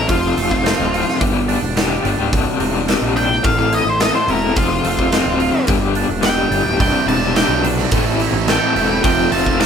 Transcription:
0.09 F1 F2 C3 F3 A3 C4 F4, kick, open hi-hat
0.37 F1 A3, open hi-hat
0.50 F3 A3 C4 F4, kick
0.64 F2 C3 F3 A3 C4 F4, snare, open hi-hat
0.79 D1
0.93 F3 A3 C4 F4, open hi-hat
1.07 muted overdriven electric guitar stroke, snare
1.20 G1 G2 D3 G3 B3 D4 G4, kick, open hi-hat
1.35 G3 B3 D4 G4
1.48 D4, open hi-hat
1.62 E1, muted overdriven electric guitar stroke
1.76 G2 D3 G3 B3 D4 G4, snare, open hi-hat
1.90 G3 B3 D4 G4
2.04 G1 G3 B3 D4 G4, open hi-hat
2.18 C#1 G3 B3 D4 G4
2.32 C1 C2 G2 C3 G3 D4, kick, open hi-hat
2.60 E1 C3, open hi-hat
2.73 C3 G3 D4
2.87 C2 G2 C3 G3 D4, snare, open hi-hat
3.02 A#1
3.15 G2 C3 G3 D4 G5, open hi-hat
3.30 muted overdriven electric guitar stroke
3.42 A1 A2 E3 A3 C4 E4 A4 F5, kick, open hi-hat
3.57 A3 C4 E4 A4 F5
3.73 E4 D#5, open hi-hat
3.85 A1, muted overdriven electric guitar stroke
3.90 C5
4.00 A2 E3 A3 C4 E4 A4 D#5, snare, open hi-hat
4.14 A3 C4 E4 A4 C5
4.28 E1 A3 C4 E4 A4 A#4, open hi-hat
4.42 A3 C4 E4 A4
4.56 F1 F2 C3 F3 A3 C4 F4, kick, open hi-hat
4.84 F1 A3, open hi-hat
4.99 F3 A3 C4 F4, kick
5.12 F2 C3 F3 A3 C4 F4, snare, open hi-hat
5.26 D1
5.40 F3 A3 C4 F4, open hi-hat
5.53 muted overdriven electric guitar stroke
5.66 G1 G2 D3 G3 B3 D4 G4, kick, open hi-hat
5.80 G3 B3 D4 G4
5.95 D4, open hi-hat
6.09 E1, muted overdriven electric guitar stroke
6.21 G2 D3 G3 B3 D4 G4, snare, open hi-hat
6.25 G5
6.35 G3 B3 D4 G4
6.50 G1 G3 B3 D4 G4, open hi-hat
6.64 D1 G3 B3 D4 G4
6.80 C1 C2 G2 C3 G3 D4 G5, kick, open hi-hat
7.06 E1 G2 C3 G3 A5, open hi-hat
7.10 D4
7.21 C3 G3 D4
7.35 C2 G2 C3 G3 D4 G5, snare, open hi-hat
7.48 B1 G3 D4
7.53 C3
7.63 G2 C3 G3 D4, muted overdriven electric guitar stroke, open hi-hat
7.77 G3 D4, muted overdriven electric guitar stroke, snare
7.82 C3
7.91 A1 A2 E3 A3 C4 E4 A4, kick, open hi-hat
8.04 A3 C4 E4 A4
8.20 A3 C4 E4 A4, open hi-hat
8.33 A1, muted overdriven electric guitar stroke
8.46 A2 E3 A3 C4 E4 A4, snare, open hi-hat
8.50 G5
8.61 A3 C4 E4 A4
8.75 E1 A3 C4 E4 A4, open hi-hat
8.89 A3 C4 E4 A4
9.03 F1 F2 C3 F3 A3 C4 F4 G5, kick, open hi-hat
9.31 F1 F3 A3 C4 F4 A5, open hi-hat
9.45 F3 A3 C4 F4, kick
9.59 F2 C3 F3 A3 C4 F4 A5, snare, open hi-hat

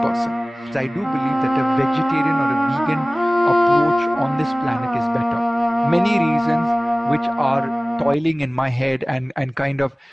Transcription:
Already playing: A#2 A#3
1.03 C4
2.09 C#4
2.78 D#4
2.87 C#4
2.97 C4
3.06 C#4
3.16 F4
4.15 C#4
4.23 C4
4.78 A#3

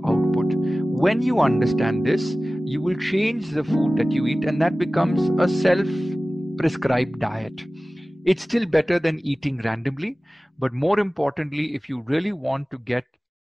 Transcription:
0.04 D#3 F#3 A#3
0.09 C#4 F#4
1.41 D#3 G#3 A#3 C#4
1.46 F#4
3.68 D#3 G#3 A#3
3.72 C#4 D#4
4.96 D#3
5.01 F#3
5.07 A#3
5.12 C#4
5.17 F#4

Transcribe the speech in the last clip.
output. When you understand this, you will change the food that you eat, and that becomes a self prescribed diet. It's still better than eating randomly, but more importantly, if you really want to get